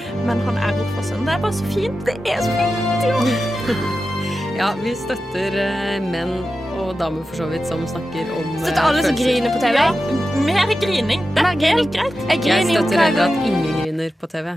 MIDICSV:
0, 0, Header, 1, 6, 480
1, 0, Start_track
1, 0, Key_signature, -1, "major"
1, 0, Tempo, 772201
1, 27, Time_signature, 6, 3, 24, 8
1, 1466, Tempo, 800000
1, 2426, Tempo, 834492
1, 5306, Tempo, 796813
1, 7706, Tempo, 857143
1, 8210, End_track
2, 0, Start_track
2, 0, Title_t, "Violin section"
2, 0, Program_c, 0, 48
2, 32, Note_on_c, 0, 74, 107
2, 1229, Note_off_c, 0, 74, 0
2, 1471, Note_on_c, 0, 77, 127
2, 1920, Note_off_c, 0, 77, 0
2, 1946, Note_on_c, 0, 86, 127
2, 2176, Note_on_c, 0, 84, 118
2, 2186, Note_off_c, 0, 86, 0
2, 2659, Note_off_c, 0, 84, 0
2, 2671, Note_on_c, 0, 82, 100
2, 2898, Note_on_c, 0, 81, 92
2, 2903, Note_off_c, 0, 82, 0
2, 3604, Note_off_c, 0, 81, 0
2, 3619, Note_on_c, 0, 79, 87
2, 3737, Note_off_c, 0, 79, 0
2, 3744, Note_on_c, 0, 77, 80
2, 3863, Note_off_c, 0, 77, 0
2, 3868, Note_on_c, 0, 76, 91
2, 3987, Note_off_c, 0, 76, 0
2, 3993, Note_on_c, 0, 74, 82
2, 4110, Note_on_c, 0, 72, 73
2, 4112, Note_off_c, 0, 74, 0
2, 4229, Note_off_c, 0, 72, 0
2, 4240, Note_on_c, 0, 70, 80
2, 4357, Note_off_c, 0, 70, 0
2, 4358, Note_on_c, 0, 72, 106
2, 4832, Note_on_c, 0, 81, 107
2, 4833, Note_off_c, 0, 72, 0
2, 5070, Note_off_c, 0, 81, 0
2, 5073, Note_on_c, 0, 79, 125
2, 5554, Note_on_c, 0, 77, 115
2, 5555, Note_off_c, 0, 79, 0
2, 5784, Note_on_c, 0, 74, 118
2, 5793, Note_off_c, 0, 77, 0
2, 6962, Note_off_c, 0, 74, 0
2, 7219, Note_on_c, 0, 72, 122
2, 7683, Note_off_c, 0, 72, 0
2, 7705, Note_on_c, 0, 81, 125
2, 7821, Note_on_c, 0, 77, 114
2, 7825, Note_off_c, 0, 81, 0
2, 7941, Note_on_c, 0, 79, 119
2, 7943, Note_off_c, 0, 77, 0
2, 8210, Note_off_c, 0, 79, 0
2, 8210, End_track
3, 0, Start_track
3, 0, Title_t, "Violin section"
3, 0, Program_c, 1, 48
3, 30, Note_on_c, 1, 62, 109
3, 1228, Note_off_c, 1, 62, 0
3, 1474, Note_on_c, 1, 65, 127
3, 1922, Note_off_c, 1, 65, 0
3, 1944, Note_on_c, 1, 74, 121
3, 2180, Note_off_c, 1, 74, 0
3, 2182, Note_on_c, 1, 72, 99
3, 2659, Note_on_c, 1, 70, 92
3, 2662, Note_off_c, 1, 72, 0
3, 2897, Note_off_c, 1, 70, 0
3, 2901, Note_on_c, 1, 69, 93
3, 3616, Note_on_c, 1, 67, 79
3, 3620, Note_off_c, 1, 69, 0
3, 3738, Note_off_c, 1, 67, 0
3, 3745, Note_on_c, 1, 65, 72
3, 3855, Note_on_c, 1, 64, 78
3, 3863, Note_off_c, 1, 65, 0
3, 3977, Note_on_c, 1, 62, 72
3, 3980, Note_off_c, 1, 64, 0
3, 4103, Note_on_c, 1, 60, 64
3, 4104, Note_off_c, 1, 62, 0
3, 4226, Note_off_c, 1, 60, 0
3, 4229, Note_on_c, 1, 58, 64
3, 4342, Note_on_c, 1, 60, 94
3, 4351, Note_off_c, 1, 58, 0
3, 4815, Note_off_c, 1, 60, 0
3, 4828, Note_on_c, 1, 69, 101
3, 5063, Note_off_c, 1, 69, 0
3, 5071, Note_on_c, 1, 67, 100
3, 5554, Note_off_c, 1, 67, 0
3, 5556, Note_on_c, 1, 65, 107
3, 5794, Note_off_c, 1, 65, 0
3, 5797, Note_on_c, 1, 62, 98
3, 6992, Note_off_c, 1, 62, 0
3, 7228, Note_on_c, 1, 60, 114
3, 7687, Note_off_c, 1, 60, 0
3, 7705, Note_on_c, 1, 69, 111
3, 7822, Note_off_c, 1, 69, 0
3, 7830, Note_on_c, 1, 65, 105
3, 7939, Note_on_c, 1, 67, 109
3, 7947, Note_off_c, 1, 65, 0
3, 8210, Note_off_c, 1, 67, 0
3, 8210, End_track
4, 0, Start_track
4, 0, Title_t, "Viola section"
4, 0, Program_c, 2, 48
4, 25, Note_on_c, 2, 55, 83
4, 25, Note_on_c, 2, 58, 94
4, 140, Note_off_c, 2, 55, 0
4, 140, Note_off_c, 2, 58, 0
4, 154, Note_on_c, 2, 53, 86
4, 157, Note_on_c, 2, 55, 78
4, 270, Note_off_c, 2, 55, 0
4, 274, Note_off_c, 2, 53, 0
4, 278, Note_on_c, 2, 55, 81
4, 279, Note_on_c, 2, 58, 86
4, 387, Note_off_c, 2, 55, 0
4, 393, Note_on_c, 2, 53, 72
4, 394, Note_on_c, 2, 55, 73
4, 397, Note_off_c, 2, 58, 0
4, 510, Note_off_c, 2, 55, 0
4, 513, Note_off_c, 2, 53, 0
4, 518, Note_on_c, 2, 55, 79
4, 519, Note_on_c, 2, 58, 83
4, 626, Note_off_c, 2, 55, 0
4, 627, Note_off_c, 2, 58, 0
4, 638, Note_on_c, 2, 55, 78
4, 640, Note_on_c, 2, 53, 76
4, 746, Note_off_c, 2, 55, 0
4, 753, Note_on_c, 2, 55, 85
4, 753, Note_on_c, 2, 58, 84
4, 755, Note_off_c, 2, 53, 0
4, 871, Note_off_c, 2, 55, 0
4, 871, Note_off_c, 2, 58, 0
4, 877, Note_on_c, 2, 53, 87
4, 877, Note_on_c, 2, 55, 80
4, 983, Note_off_c, 2, 55, 0
4, 989, Note_on_c, 2, 58, 82
4, 990, Note_on_c, 2, 55, 85
4, 992, Note_off_c, 2, 53, 0
4, 1100, Note_off_c, 2, 55, 0
4, 1100, Note_off_c, 2, 58, 0
4, 1113, Note_on_c, 2, 55, 85
4, 1114, Note_on_c, 2, 53, 84
4, 1226, Note_off_c, 2, 55, 0
4, 1230, Note_off_c, 2, 53, 0
4, 1234, Note_on_c, 2, 55, 95
4, 1236, Note_on_c, 2, 58, 96
4, 1344, Note_off_c, 2, 55, 0
4, 1349, Note_on_c, 2, 53, 85
4, 1351, Note_off_c, 2, 58, 0
4, 1351, Note_on_c, 2, 55, 84
4, 1468, Note_off_c, 2, 53, 0
4, 1469, Note_off_c, 2, 55, 0
4, 1469, Note_on_c, 2, 57, 104
4, 1472, Note_on_c, 2, 60, 110
4, 1577, Note_off_c, 2, 57, 0
4, 1579, Note_off_c, 2, 60, 0
4, 1587, Note_on_c, 2, 53, 90
4, 1588, Note_on_c, 2, 57, 90
4, 1697, Note_off_c, 2, 57, 0
4, 1704, Note_on_c, 2, 57, 84
4, 1704, Note_on_c, 2, 60, 93
4, 1705, Note_off_c, 2, 53, 0
4, 1814, Note_off_c, 2, 57, 0
4, 1821, Note_on_c, 2, 57, 84
4, 1823, Note_off_c, 2, 60, 0
4, 1823, Note_on_c, 2, 53, 80
4, 1937, Note_off_c, 2, 57, 0
4, 1943, Note_off_c, 2, 53, 0
4, 1943, Note_on_c, 2, 60, 87
4, 1944, Note_on_c, 2, 57, 83
4, 2053, Note_off_c, 2, 57, 0
4, 2054, Note_off_c, 2, 60, 0
4, 2060, Note_on_c, 2, 53, 71
4, 2060, Note_on_c, 2, 57, 73
4, 2181, Note_on_c, 2, 58, 80
4, 2182, Note_off_c, 2, 53, 0
4, 2182, Note_off_c, 2, 57, 0
4, 2184, Note_on_c, 2, 55, 82
4, 2296, Note_off_c, 2, 58, 0
4, 2297, Note_off_c, 2, 55, 0
4, 2308, Note_on_c, 2, 53, 73
4, 2308, Note_on_c, 2, 55, 73
4, 2427, Note_off_c, 2, 55, 0
4, 2429, Note_off_c, 2, 53, 0
4, 2433, Note_on_c, 2, 55, 76
4, 2433, Note_on_c, 2, 58, 76
4, 2538, Note_off_c, 2, 55, 0
4, 2545, Note_on_c, 2, 55, 68
4, 2546, Note_on_c, 2, 53, 67
4, 2548, Note_off_c, 2, 58, 0
4, 2659, Note_off_c, 2, 55, 0
4, 2663, Note_off_c, 2, 53, 0
4, 2663, Note_on_c, 2, 58, 66
4, 2666, Note_on_c, 2, 55, 72
4, 2773, Note_off_c, 2, 58, 0
4, 2774, Note_off_c, 2, 55, 0
4, 2780, Note_on_c, 2, 53, 64
4, 2781, Note_on_c, 2, 55, 64
4, 2899, Note_off_c, 2, 53, 0
4, 2900, Note_off_c, 2, 55, 0
4, 2902, Note_on_c, 2, 57, 71
4, 2903, Note_on_c, 2, 60, 73
4, 3012, Note_off_c, 2, 57, 0
4, 3012, Note_off_c, 2, 60, 0
4, 3020, Note_on_c, 2, 57, 63
4, 3022, Note_on_c, 2, 53, 60
4, 3137, Note_off_c, 2, 57, 0
4, 3140, Note_off_c, 2, 53, 0
4, 3143, Note_on_c, 2, 57, 61
4, 3143, Note_on_c, 2, 60, 64
4, 3256, Note_off_c, 2, 57, 0
4, 3261, Note_off_c, 2, 60, 0
4, 3262, Note_on_c, 2, 53, 55
4, 3263, Note_on_c, 2, 57, 56
4, 3374, Note_off_c, 2, 57, 0
4, 3380, Note_off_c, 2, 53, 0
4, 3381, Note_on_c, 2, 57, 60
4, 3382, Note_on_c, 2, 60, 63
4, 3492, Note_off_c, 2, 57, 0
4, 3492, Note_off_c, 2, 60, 0
4, 3501, Note_on_c, 2, 57, 54
4, 3502, Note_on_c, 2, 53, 53
4, 3620, Note_off_c, 2, 53, 0
4, 3620, Note_off_c, 2, 57, 0
4, 3626, Note_on_c, 2, 60, 78
4, 3847, Note_off_c, 2, 60, 0
4, 3868, Note_on_c, 2, 58, 71
4, 4110, Note_off_c, 2, 58, 0
4, 4111, Note_on_c, 2, 57, 63
4, 4344, Note_off_c, 2, 57, 0
4, 4351, Note_on_c, 2, 57, 84
4, 4463, Note_off_c, 2, 57, 0
4, 4474, Note_on_c, 2, 60, 73
4, 4475, Note_on_c, 2, 53, 73
4, 4593, Note_off_c, 2, 53, 0
4, 4593, Note_off_c, 2, 60, 0
4, 4593, Note_on_c, 2, 57, 71
4, 4595, Note_off_c, 2, 57, 0
4, 4595, Note_on_c, 2, 57, 75
4, 4712, Note_off_c, 2, 57, 0
4, 4713, Note_on_c, 2, 53, 70
4, 4715, Note_on_c, 2, 60, 69
4, 4830, Note_on_c, 2, 57, 71
4, 4831, Note_off_c, 2, 53, 0
4, 4832, Note_off_c, 2, 57, 0
4, 4832, Note_off_c, 2, 60, 0
4, 4832, Note_on_c, 2, 57, 76
4, 4942, Note_off_c, 2, 57, 0
4, 4943, Note_on_c, 2, 53, 66
4, 4945, Note_on_c, 2, 60, 65
4, 5065, Note_off_c, 2, 60, 0
4, 5066, Note_off_c, 2, 53, 0
4, 5072, Note_on_c, 2, 60, 73
4, 5073, Note_on_c, 2, 50, 70
4, 5183, Note_off_c, 2, 50, 0
4, 5183, Note_off_c, 2, 60, 0
4, 5191, Note_on_c, 2, 53, 69
4, 5192, Note_on_c, 2, 62, 71
4, 5310, Note_off_c, 2, 53, 0
4, 5310, Note_off_c, 2, 62, 0
4, 5313, Note_on_c, 2, 50, 71
4, 5313, Note_on_c, 2, 60, 77
4, 5433, Note_on_c, 2, 53, 73
4, 5434, Note_off_c, 2, 50, 0
4, 5434, Note_off_c, 2, 60, 0
4, 5434, Note_on_c, 2, 62, 71
4, 5554, Note_off_c, 2, 53, 0
4, 5554, Note_off_c, 2, 62, 0
4, 5557, Note_on_c, 2, 50, 75
4, 5558, Note_on_c, 2, 60, 81
4, 5667, Note_off_c, 2, 50, 0
4, 5667, Note_off_c, 2, 60, 0
4, 5671, Note_on_c, 2, 53, 76
4, 5675, Note_on_c, 2, 62, 71
4, 5791, Note_off_c, 2, 53, 0
4, 5792, Note_on_c, 2, 58, 93
4, 5793, Note_off_c, 2, 62, 0
4, 5794, Note_on_c, 2, 55, 97
4, 5903, Note_off_c, 2, 58, 0
4, 5905, Note_off_c, 2, 55, 0
4, 5914, Note_on_c, 2, 53, 83
4, 5915, Note_on_c, 2, 55, 84
4, 6031, Note_off_c, 2, 55, 0
4, 6034, Note_off_c, 2, 53, 0
4, 6036, Note_on_c, 2, 58, 87
4, 6038, Note_on_c, 2, 55, 81
4, 6155, Note_off_c, 2, 58, 0
4, 6156, Note_off_c, 2, 55, 0
4, 6162, Note_on_c, 2, 53, 73
4, 6164, Note_on_c, 2, 55, 73
4, 6267, Note_off_c, 2, 55, 0
4, 6274, Note_on_c, 2, 55, 83
4, 6276, Note_on_c, 2, 58, 81
4, 6278, Note_off_c, 2, 53, 0
4, 6386, Note_off_c, 2, 55, 0
4, 6387, Note_off_c, 2, 58, 0
4, 6398, Note_on_c, 2, 53, 76
4, 6398, Note_on_c, 2, 55, 73
4, 6508, Note_off_c, 2, 55, 0
4, 6516, Note_off_c, 2, 53, 0
4, 6516, Note_on_c, 2, 55, 80
4, 6516, Note_on_c, 2, 58, 84
4, 6630, Note_off_c, 2, 55, 0
4, 6634, Note_off_c, 2, 58, 0
4, 6637, Note_on_c, 2, 53, 77
4, 6637, Note_on_c, 2, 55, 77
4, 6748, Note_off_c, 2, 55, 0
4, 6754, Note_off_c, 2, 53, 0
4, 6754, Note_on_c, 2, 58, 83
4, 6755, Note_on_c, 2, 55, 84
4, 6864, Note_off_c, 2, 55, 0
4, 6864, Note_off_c, 2, 58, 0
4, 6876, Note_on_c, 2, 53, 79
4, 6878, Note_on_c, 2, 55, 79
4, 6982, Note_off_c, 2, 55, 0
4, 6988, Note_on_c, 2, 58, 83
4, 6990, Note_on_c, 2, 55, 90
4, 6992, Note_off_c, 2, 53, 0
4, 7105, Note_off_c, 2, 55, 0
4, 7107, Note_off_c, 2, 58, 0
4, 7111, Note_on_c, 2, 53, 78
4, 7112, Note_on_c, 2, 55, 78
4, 7221, Note_off_c, 2, 53, 0
4, 7228, Note_off_c, 2, 55, 0
4, 7229, Note_on_c, 2, 53, 118
4, 7233, Note_on_c, 2, 57, 113
4, 7924, Note_off_c, 2, 53, 0
4, 7926, Note_off_c, 2, 57, 0
4, 7945, Note_on_c, 2, 52, 86
4, 7946, Note_on_c, 2, 58, 97
4, 8210, Note_off_c, 2, 52, 0
4, 8210, Note_off_c, 2, 58, 0
4, 8210, End_track
5, 0, Start_track
5, 0, Title_t, "Cello section"
5, 0, Program_c, 3, 48
5, 23, Note_on_c, 3, 43, 102
5, 665, Note_off_c, 3, 43, 0
5, 750, Note_on_c, 3, 43, 110
5, 1381, Note_off_c, 3, 43, 0
5, 1469, Note_on_c, 3, 45, 116
5, 2099, Note_off_c, 3, 45, 0
5, 2179, Note_on_c, 3, 43, 110
5, 2813, Note_off_c, 3, 43, 0
5, 2901, Note_on_c, 3, 48, 91
5, 3535, Note_off_c, 3, 48, 0
5, 3617, Note_on_c, 3, 48, 80
5, 4264, Note_off_c, 3, 48, 0
5, 4352, Note_on_c, 3, 41, 94
5, 4984, Note_off_c, 3, 41, 0
5, 5070, Note_on_c, 3, 38, 85
5, 5708, Note_off_c, 3, 38, 0
5, 5792, Note_on_c, 3, 43, 108
5, 6429, Note_off_c, 3, 43, 0
5, 6513, Note_on_c, 3, 43, 99
5, 7142, Note_off_c, 3, 43, 0
5, 7229, Note_on_c, 3, 45, 108
5, 7924, Note_off_c, 3, 45, 0
5, 7944, Note_on_c, 3, 48, 96
5, 8210, Note_off_c, 3, 48, 0
5, 8210, End_track
6, 0, Start_track
6, 0, Title_t, "Double bass section"
6, 0, Program_c, 4, 48
6, 31, Note_on_c, 4, 31, 120
6, 669, Note_off_c, 4, 31, 0
6, 754, Note_on_c, 4, 31, 119
6, 1383, Note_off_c, 4, 31, 0
6, 1470, Note_on_c, 4, 33, 127
6, 2099, Note_off_c, 4, 33, 0
6, 2187, Note_on_c, 4, 31, 106
6, 2817, Note_off_c, 4, 31, 0
6, 2903, Note_on_c, 4, 36, 87
6, 3536, Note_off_c, 4, 36, 0
6, 3622, Note_on_c, 4, 36, 77
6, 4267, Note_off_c, 4, 36, 0
6, 4354, Note_on_c, 4, 29, 100
6, 4985, Note_off_c, 4, 29, 0
6, 5067, Note_on_c, 4, 38, 96
6, 5706, Note_off_c, 4, 38, 0
6, 5793, Note_on_c, 4, 31, 121
6, 6429, Note_off_c, 4, 31, 0
6, 6512, Note_on_c, 4, 31, 100
6, 7142, Note_off_c, 4, 31, 0
6, 7228, Note_on_c, 4, 33, 117
6, 7924, Note_off_c, 4, 33, 0
6, 7945, Note_on_c, 4, 36, 94
6, 8210, Note_off_c, 4, 36, 0
6, 8210, End_track
0, 0, End_of_file